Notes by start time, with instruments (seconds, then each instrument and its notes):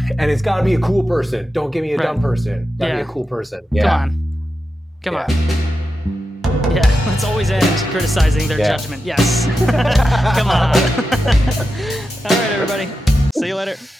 Already playing: fingered electric bass B1
0.22 fingered electric bass G#1
0.61 fingered electric bass A#1
2.16 fingered electric bass A#1
3.72 fingered electric bass D#2
5.28 fingered electric bass D#2, snare
5.49 snare
6.06 fingered electric bass G2
6.44 fingered electric bass G1, floor tom
6.64 floor tom
6.83 fingered electric bass G#1, kick, crash
7.22 closed hi-hat
7.42 fingered electric bass G#1
7.61 snare, closed hi-hat
8.00 fingered electric bass G#1, closed hi-hat
8.20 kick, closed hi-hat
8.40 closed hi-hat
8.78 closed hi-hat
9.17 fingered electric bass A#1, snare, closed hi-hat
9.57 fingered electric bass A#1, closed hi-hat
9.95 fingered electric bass B1, kick, closed hi-hat
10.34 closed hi-hat
10.54 fingered electric bass B1
10.74 snare, closed hi-hat
11.12 fingered electric bass G#1, closed hi-hat
11.32 kick, snare
11.51 closed hi-hat
11.90 closed hi-hat
12.10 closed hi-hat
12.29 snare, closed hi-hat
12.68 closed hi-hat
13.07 fingered electric bass C#2, kick, closed hi-hat